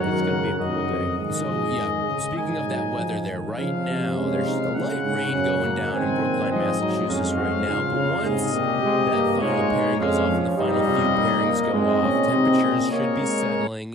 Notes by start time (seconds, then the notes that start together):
0.00 F#2 D#3 A#4 F#5
0.30 C#3
0.59 F#2 D#3 F#4 D#5
0.89 F2
1.18 G#2 D#3 G#4 D#5
1.48 F3
1.78 D#3
2.07 C#3
2.38 G#2 D#3 D#4 G#5
2.67 F#3
2.97 F3
3.28 D#3
3.56 C#3 F3 F5
3.87 C3
4.16 G#3 C#4 F5
4.46 D#4
4.74 A#2 C#3 C#4 F#5
5.04 G#2
5.33 F#2 C#4
5.64 A#3
5.92 G#2 D#3 C4 G#5
6.22 A#2
6.50 G#2 F3 D#5
6.80 F#3 D#4
7.08 F2 G#3 C#4 F5
7.37 F#4
7.66 G#2 C#3 F4
7.95 C#3
8.24 G#2 C3 G#4 D#5
8.53 A#2 G4
8.83 C3 G#3
9.12 G2 A#3
9.41 G#2 G#3 F4 C#5
9.70 G#2 D#4
9.98 F2 G#3 C#4 F5
10.28 F3
10.56 G2 G3 D#4 D#5
10.86 C3 F4
11.15 A#2 D#4
11.44 A#3
11.74 G#2 G#3 C4 D#5
12.03 A#2 C#4
12.32 C3 C4 D#4
12.62 A#2 G#4
12.91 A#3 A#4 C#5
13.21 G#3
13.51 A#4